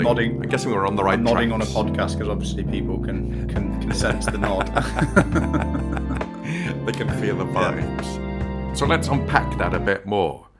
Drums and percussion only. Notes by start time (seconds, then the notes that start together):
3.56 cajon bass
4.00 cajon bass
4.46 cajon slap
4.88 cajon slap
5.16 cajon bass
5.32 cajon bass
5.77 cajon slap
6.21 cajon slap
6.50 cajon slap
6.66 cajon slap
7.09 cajon bass
7.54 cajon slap
7.81 cajon bass
7.99 cajon slap
8.41 cajon bass
8.85 cajon bass
9.14 cajon bass
9.30 cajon slap
9.74 cajon slap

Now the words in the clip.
I'm nodding. I'm guessing we're on the right. I'm nodding tracks. on a podcast because obviously people can can can sense the nod. they can feel the vibes. Yeah. So let's unpack that a bit more.